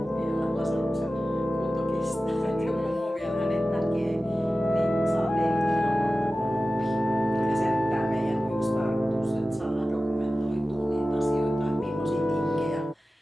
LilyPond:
<<
  \new Staff \with { instrumentName = "Cornet" } { \time 3/4 \key a \minor \tempo 4 = 56 c''8 d''8 c''4 a'8 c''8 | d''8. r16 e''4 gis''4 | a''2 c''8 r8 | r4 a'4 b'4 | }
  \new Staff \with { instrumentName = "French horn section" } { \time 3/4 \key a \minor e'4 e'4 e'4 | e'4 e'4 e'4 | e'2 e'4 | f'4 f'4 e'4 | }
  \new Staff \with { instrumentName = "Euphonium" } { \time 3/4 \key a \minor a4 a4 a8. r16 | gis4 gis4 gis4 | a2 a4 | a4 a4 e4 | }
  \new Staff \with { instrumentName = "Trombone" } { \clef bass \time 3/4 \key a \minor e4 e4 e8. r16 | e4 e4 e8 d8 | c2 c4 | d4 d4 d4 | }
  \new Staff \with { instrumentName = "Tuba" } { \clef bass \time 3/4 \key a \minor c,2~ c,8. r16 | b,,2. | a,,2. | d,2 gis,,4 | }
>>